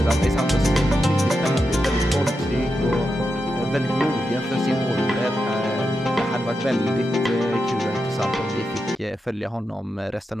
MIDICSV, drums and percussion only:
0, 0, Header, 1, 3, 480
1, 0, Start_track
1, 0, Tempo, 540541
1, 202, Time_signature, 4, 2, 24, 8
1, 7948, End_track
2, 0, Start_track
2, 0, Title_t, "Darbuka"
2, 95, Note_on_c, 9, 62, 61
2, 99, Note_on_c, 9, 63, 76
2, 184, Note_off_c, 9, 62, 0
2, 188, Note_off_c, 9, 63, 0
2, 333, Note_on_c, 9, 62, 52
2, 335, Note_on_c, 9, 63, 59
2, 421, Note_off_c, 9, 62, 0
2, 424, Note_off_c, 9, 63, 0
2, 437, Note_on_c, 9, 63, 70
2, 526, Note_off_c, 9, 63, 0
2, 682, Note_on_c, 9, 64, 84
2, 770, Note_off_c, 9, 64, 0
2, 914, Note_on_c, 9, 62, 38
2, 917, Note_on_c, 9, 64, 75
2, 1003, Note_off_c, 9, 62, 0
2, 1006, Note_off_c, 9, 64, 0
2, 1291, Note_on_c, 9, 63, 83
2, 1380, Note_off_c, 9, 63, 0
2, 1773, Note_on_c, 9, 62, 53
2, 1862, Note_off_c, 9, 62, 0
2, 1882, Note_on_c, 9, 64, 71
2, 1971, Note_off_c, 9, 64, 0
2, 2015, Note_on_c, 9, 62, 64
2, 2104, Note_off_c, 9, 62, 0
2, 7948, End_track
3, 0, Start_track
3, 0, Title_t, "Drums"
3, 94, Note_on_c, 9, 77, 80
3, 97, Note_on_c, 9, 69, 60
3, 183, Note_off_c, 9, 77, 0
3, 185, Note_off_c, 9, 69, 0
3, 199, Note_on_c, 9, 36, 113
3, 203, Note_on_c, 9, 69, 53
3, 288, Note_off_c, 9, 36, 0
3, 292, Note_off_c, 9, 69, 0
3, 337, Note_on_c, 9, 69, 29
3, 426, Note_off_c, 9, 69, 0
3, 438, Note_on_c, 9, 42, 94
3, 527, Note_off_c, 9, 42, 0
3, 575, Note_on_c, 9, 69, 67
3, 664, Note_off_c, 9, 69, 0
3, 677, Note_on_c, 9, 37, 97
3, 679, Note_on_c, 9, 69, 50
3, 766, Note_off_c, 9, 37, 0
3, 768, Note_off_c, 9, 69, 0
3, 811, Note_on_c, 9, 77, 56
3, 814, Note_on_c, 9, 69, 32
3, 900, Note_off_c, 9, 77, 0
3, 903, Note_off_c, 9, 69, 0
3, 919, Note_on_c, 9, 42, 87
3, 1008, Note_off_c, 9, 42, 0
3, 1054, Note_on_c, 9, 69, 62
3, 1143, Note_off_c, 9, 69, 0
3, 1157, Note_on_c, 9, 77, 76
3, 1159, Note_on_c, 9, 69, 49
3, 1246, Note_off_c, 9, 77, 0
3, 1248, Note_off_c, 9, 69, 0
3, 1294, Note_on_c, 9, 69, 30
3, 1383, Note_off_c, 9, 69, 0
3, 1397, Note_on_c, 9, 42, 83
3, 1398, Note_on_c, 9, 36, 100
3, 1486, Note_off_c, 9, 36, 0
3, 1486, Note_off_c, 9, 42, 0
3, 1535, Note_on_c, 9, 69, 61
3, 1624, Note_off_c, 9, 69, 0
3, 1638, Note_on_c, 9, 37, 95
3, 1640, Note_on_c, 9, 69, 51
3, 1727, Note_off_c, 9, 37, 0
3, 1729, Note_off_c, 9, 69, 0
3, 1777, Note_on_c, 9, 69, 34
3, 1865, Note_off_c, 9, 69, 0
3, 1878, Note_on_c, 9, 42, 97
3, 1967, Note_off_c, 9, 42, 0
3, 2013, Note_on_c, 9, 77, 80
3, 2016, Note_on_c, 9, 69, 68
3, 2102, Note_off_c, 9, 77, 0
3, 2105, Note_off_c, 9, 69, 0
3, 2121, Note_on_c, 9, 69, 45
3, 2210, Note_off_c, 9, 69, 0
3, 2256, Note_on_c, 9, 69, 27
3, 2345, Note_off_c, 9, 69, 0
3, 2495, Note_on_c, 9, 69, 56
3, 2584, Note_off_c, 9, 69, 0
3, 2600, Note_on_c, 9, 37, 85
3, 2602, Note_on_c, 9, 69, 48
3, 2688, Note_off_c, 9, 37, 0
3, 2691, Note_off_c, 9, 69, 0
3, 2735, Note_on_c, 9, 69, 27
3, 2824, Note_off_c, 9, 69, 0
3, 2975, Note_on_c, 9, 69, 58
3, 3064, Note_off_c, 9, 69, 0
3, 3082, Note_on_c, 9, 69, 49
3, 3171, Note_off_c, 9, 69, 0
3, 3216, Note_on_c, 9, 69, 27
3, 3305, Note_off_c, 9, 69, 0
3, 3456, Note_on_c, 9, 69, 58
3, 3544, Note_off_c, 9, 69, 0
3, 3558, Note_on_c, 9, 37, 83
3, 3561, Note_on_c, 9, 69, 49
3, 3647, Note_off_c, 9, 37, 0
3, 3649, Note_off_c, 9, 69, 0
3, 3698, Note_on_c, 9, 69, 30
3, 3787, Note_off_c, 9, 69, 0
3, 3937, Note_on_c, 9, 69, 58
3, 4026, Note_off_c, 9, 69, 0
3, 4043, Note_on_c, 9, 69, 47
3, 4132, Note_off_c, 9, 69, 0
3, 4178, Note_on_c, 9, 69, 31
3, 4266, Note_off_c, 9, 69, 0
3, 4419, Note_on_c, 9, 69, 62
3, 4507, Note_off_c, 9, 69, 0
3, 4524, Note_on_c, 9, 37, 82
3, 4526, Note_on_c, 9, 69, 49
3, 4612, Note_off_c, 9, 37, 0
3, 4615, Note_off_c, 9, 69, 0
3, 4659, Note_on_c, 9, 69, 28
3, 4748, Note_off_c, 9, 69, 0
3, 4899, Note_on_c, 9, 69, 57
3, 4988, Note_off_c, 9, 69, 0
3, 5004, Note_on_c, 9, 69, 46
3, 5093, Note_off_c, 9, 69, 0
3, 5138, Note_on_c, 9, 69, 30
3, 5227, Note_off_c, 9, 69, 0
3, 5377, Note_on_c, 9, 69, 60
3, 5466, Note_off_c, 9, 69, 0
3, 5483, Note_on_c, 9, 37, 86
3, 5485, Note_on_c, 9, 69, 50
3, 5571, Note_off_c, 9, 37, 0
3, 5574, Note_off_c, 9, 69, 0
3, 5619, Note_on_c, 9, 69, 32
3, 5708, Note_off_c, 9, 69, 0
3, 5860, Note_on_c, 9, 69, 62
3, 5949, Note_off_c, 9, 69, 0
3, 5965, Note_on_c, 9, 69, 45
3, 6053, Note_off_c, 9, 69, 0
3, 6098, Note_on_c, 9, 69, 29
3, 6186, Note_off_c, 9, 69, 0
3, 6338, Note_on_c, 9, 69, 64
3, 6427, Note_off_c, 9, 69, 0
3, 6442, Note_on_c, 9, 37, 82
3, 6444, Note_on_c, 9, 69, 51
3, 6531, Note_off_c, 9, 37, 0
3, 6533, Note_off_c, 9, 69, 0
3, 6578, Note_on_c, 9, 69, 29
3, 6667, Note_off_c, 9, 69, 0
3, 6818, Note_on_c, 9, 69, 62
3, 6906, Note_off_c, 9, 69, 0
3, 6924, Note_on_c, 9, 69, 47
3, 7012, Note_off_c, 9, 69, 0
3, 7059, Note_on_c, 9, 69, 29
3, 7147, Note_off_c, 9, 69, 0
3, 7298, Note_on_c, 9, 69, 61
3, 7387, Note_off_c, 9, 69, 0
3, 7403, Note_on_c, 9, 37, 85
3, 7405, Note_on_c, 9, 69, 51
3, 7491, Note_off_c, 9, 37, 0
3, 7494, Note_off_c, 9, 69, 0
3, 7538, Note_on_c, 9, 69, 32
3, 7627, Note_off_c, 9, 69, 0
3, 7778, Note_on_c, 9, 69, 65
3, 7867, Note_off_c, 9, 69, 0
3, 7883, Note_on_c, 9, 69, 44
3, 7948, Note_off_c, 9, 69, 0
3, 7948, End_track
0, 0, End_of_file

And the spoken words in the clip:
André Andrei Santos ser mycket spännande ut, väldigt bolltrygg och eh, väldigt mogen för sin ålder. Eh, hade varit väldigt eh, kul och intressant om vi fick eh, följa honom eh, resten